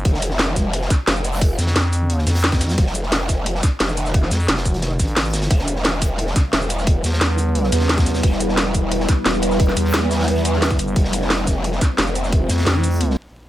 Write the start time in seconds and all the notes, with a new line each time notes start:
0.05 F1, kick, closed hi-hat
0.14 snare
0.22 closed hi-hat, shaker
0.30 snare
0.38 snare, closed hi-hat
0.56 kick, snare, closed hi-hat, shaker
0.73 closed hi-hat
0.82 snare
0.90 kick, snare, closed hi-hat, shaker
1.07 F1, snare, closed hi-hat
1.16 shaker
1.24 closed hi-hat, shaker
1.33 snare, shaker
1.41 kick, closed hi-hat
1.58 F2, snare, closed hi-hat, shaker
1.67 snare, closed hi-hat
1.76 F2, snare, closed hi-hat
1.93 closed hi-hat, open hi-hat, shaker
2.10 closed hi-hat
2.18 snare
2.27 F2, snare, closed hi-hat, shaker
2.35 snare, closed hi-hat
2.44 snare, closed hi-hat
2.52 kick, snare, closed hi-hat, shaker
2.60 snare, closed hi-hat, shaker
2.69 snare, closed hi-hat, shaker
2.78 F1, kick, closed hi-hat
2.87 snare
2.94 closed hi-hat, shaker
3.03 snare
3.12 snare, closed hi-hat
3.29 kick, snare, closed hi-hat, shaker
3.46 closed hi-hat
3.55 snare
3.63 kick, snare, closed hi-hat, shaker
3.80 F1, snare, closed hi-hat
3.89 shaker
3.97 closed hi-hat, shaker
4.05 snare, shaker
4.14 kick, closed hi-hat
4.23 snare
4.31 F2, snare, closed hi-hat, shaker
4.40 shaker
4.48 F1, snare, closed hi-hat
4.57 snare, closed hi-hat
4.65 kick, open hi-hat, shaker
4.74 snare, closed hi-hat
4.82 snare, closed hi-hat
4.99 A1, kick, snare, closed hi-hat, shaker
5.07 closed hi-hat
5.16 snare, closed hi-hat
5.25 shaker
5.33 snare, closed hi-hat, shaker
5.42 snare, closed hi-hat, shaker
5.50 E1 G3 B3 E4 B4, kick, closed hi-hat
5.59 snare
5.68 closed hi-hat, shaker
5.76 snare
5.84 snare, closed hi-hat
6.02 kick, snare, closed hi-hat, shaker
6.18 closed hi-hat
6.27 snare
6.36 kick, snare, closed hi-hat, shaker
6.53 E1, snare, closed hi-hat
6.61 shaker
6.70 closed hi-hat, shaker
6.79 snare, shaker
6.87 kick, closed hi-hat
7.04 E2, snare, closed hi-hat, shaker
7.13 snare, closed hi-hat
7.21 E2, snare, closed hi-hat
7.38 closed hi-hat, open hi-hat, shaker
7.55 closed hi-hat
7.64 snare
7.72 E2, snare, closed hi-hat, shaker
7.80 snare, closed hi-hat
7.88 snare, closed hi-hat
7.97 kick, snare, closed hi-hat, shaker
8.06 snare, closed hi-hat, shaker
8.14 snare, closed hi-hat, shaker
8.23 E1, kick, closed hi-hat
8.32 snare
8.40 closed hi-hat, shaker
8.49 snare
8.57 snare, closed hi-hat
8.74 kick, closed hi-hat, shaker
8.92 closed hi-hat
9.00 snare
9.09 kick, snare, closed hi-hat, shaker
9.25 E1, snare, closed hi-hat
9.34 shaker
9.42 closed hi-hat, shaker
9.51 snare, shaker
9.60 kick, closed hi-hat
9.68 snare
9.77 E2, closed hi-hat, shaker
9.85 snare
9.94 E2, snare, closed hi-hat
10.11 snare, closed hi-hat, open hi-hat, shaker
10.19 snare, closed hi-hat
10.23 snare, closed hi-hat
10.28 closed hi-hat
10.37 snare
10.45 closed hi-hat, shaker
10.53 snare
10.62 snare, closed hi-hat, open hi-hat
10.71 kick, shaker
10.79 G1, closed hi-hat, shaker
10.88 shaker
10.96 F1 A3 C4 F4 C5, kick, closed hi-hat
11.04 snare
11.13 closed hi-hat, shaker
11.22 snare
11.30 snare, closed hi-hat
11.47 kick, snare, closed hi-hat, shaker
11.64 closed hi-hat
11.72 snare
11.81 kick, snare, closed hi-hat, shaker
11.97 F1, snare, closed hi-hat
12.07 shaker
12.15 closed hi-hat, shaker
12.24 snare, shaker
12.32 kick, closed hi-hat
12.49 F2, snare, closed hi-hat, shaker
12.58 snare, closed hi-hat
12.66 F2, snare, closed hi-hat
12.84 closed hi-hat, open hi-hat, shaker
13.01 closed hi-hat
13.10 snare